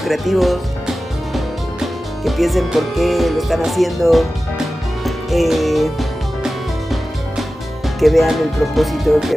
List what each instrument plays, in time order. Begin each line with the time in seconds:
Already playing: horn section D#3 C4 G#4 C5, string section G#4 G#5
0.18 fingered electric bass G1, grand piano D#3 G#3 C4 D#4, tenor saxophone G#3, closed hi-hat, tambourine
0.41 fingered electric bass F1, grand piano F3 G#3 C4 F4, horn section F3 A#3 C4 A#4, string section A#4 A#5, kick, snare, closed hi-hat, tambourine
0.64 fingered electric bass F1, tenor saxophone C#4, kick, closed hi-hat
0.75 grand piano F3 G#3 C4 F4
0.87 fingered electric bass F2, tenor saxophone C4, snare, clap, closed hi-hat, tambourine
1.10 fingered electric bass C2, grand piano F3 G#3 C4 F4, tenor saxophone D#4, kick, closed hi-hat, tambourine
1.23 snare, closed hi-hat
1.33 grand piano F3 G#3 C4 F4, string section C5 C6, kick, snare, closed hi-hat, tambourine
1.57 fingered electric bass F2, tenor saxophone F4, kick, closed hi-hat, tambourine
1.68 grand piano F3 G#3 C4 F4
1.79 fingered electric bass F2, tenor saxophone F4, snare, clap, closed hi-hat, tambourine
1.93 closed hi-hat
2.03 fingered electric bass G#1, grand piano F3 G#3 C4 F4, tenor saxophone D#4, closed hi-hat, tambourine
2.25 fingered electric bass A#1, grand piano F3 A#3 D4 F4, horn section F3 C4 D4 C5, tenor saxophone D4, string section D5 D6, kick, snare, closed hi-hat, tambourine
2.49 fingered electric bass A#1, tenor saxophone F#4, kick, closed hi-hat, tambourine
2.60 grand piano F3 A#3 D4 F4
2.73 fingered electric bass A#2, tenor saxophone G#4, snare, clap, closed hi-hat, tambourine
2.95 fingered electric bass F2, grand piano F3 A#3 D4 F4, kick, closed hi-hat, tambourine
3.09 snare
3.18 grand piano F3 A#3 D4 F4, kick, snare, closed hi-hat, tambourine
3.42 fingered electric bass F2, kick, closed hi-hat, tambourine
3.53 grand piano F3 A#3 D4 F4
3.65 string section F5 F6, snare, clap, closed hi-hat, tambourine
3.78 closed hi-hat
3.89 fingered electric bass D2, grand piano F3 A#3 D4 F4, closed hi-hat, tambourine
4.12 fingered electric bass D#2, grand piano G3 A#3 D#4 G4, horn section G3 A#3 D#4 A#4, string section D#5 D#6, kick, snare, closed hi-hat, tambourine
4.35 fingered electric bass D#2, kick, closed hi-hat, tambourine
4.47 grand piano G3 A#3 D#4 G4
4.59 fingered electric bass D#3, snare, clap, closed hi-hat, tambourine
4.82 fingered electric bass A#1, grand piano G3 A#3 D#4 G4, tenor saxophone F#4, kick, closed hi-hat, tambourine
4.95 snare
5.05 grand piano G3 A#3 D#4 G4, string section D5 D6, kick, snare, closed hi-hat
5.28 fingered electric bass D#2, tenor saxophone G4, kick, closed hi-hat, tambourine
5.40 grand piano G3 A#3 D#4 G4
5.51 fingered electric bass D#2, tenor saxophone F#4, snare, clap, closed hi-hat, tambourine
5.64 closed hi-hat
5.75 fingered electric bass A#1, grand piano G3 A#3 D#4 G4, tenor saxophone A4, closed hi-hat, tambourine
5.98 fingered electric bass C2, horn section E3 G3 C4 G4, grand piano G3 C4 E4 G4, string section C5 C6, kick, snare, closed hi-hat, tambourine
6.21 fingered electric bass C2, tenor saxophone G4, kick, closed hi-hat, tambourine
6.33 grand piano G3 C4 E4 G4
6.45 fingered electric bass C3, tenor saxophone F#4, snare, clap, closed hi-hat, tambourine
6.67 fingered electric bass G1, grand piano G3 C4 E4 G4, tenor saxophone E4, kick, closed hi-hat, tambourine
6.79 closed hi-hat
6.90 grand piano G3 C4 E4 G4, tenor saxophone D#4, kick, snare, closed hi-hat, tambourine
7.14 fingered electric bass G1, tenor saxophone C#4, kick, closed hi-hat, tambourine
7.25 grand piano G3 C4 E4 G4
7.37 tenor saxophone C4, snare, clap, closed hi-hat, tambourine
7.59 fingered electric bass A#1, grand piano G3 C4 E4 G4, closed hi-hat, tambourine
7.83 fingered electric bass C2, horn section F3 G#3 C4 G#4, grand piano G#3 C4 F4 G#4, string section G#4 G#5, kick, snare, closed hi-hat, tambourine
8.05 fingered electric bass C2, kick, closed hi-hat, tambourine
8.18 grand piano G#3 C4 F4 G#4
8.29 fingered electric bass C3, snare, clap, closed hi-hat, tambourine
8.53 fingered electric bass C2, grand piano G#3 C4 F4 G#4, kick, closed hi-hat, tambourine
8.65 closed hi-hat
8.76 grand piano G#3 C4 F4 G#4, tenor saxophone D#4, kick, snare, closed hi-hat
8.99 fingered electric bass F2, kick, closed hi-hat, tambourine
9.10 grand piano G#3 C4 F4 G#4
9.23 fingered electric bass F2, tenor saxophone F4, snare, clap, closed hi-hat, tambourine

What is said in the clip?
creativos, que piensen por qué lo están haciendo, eh, que vean el propósito, que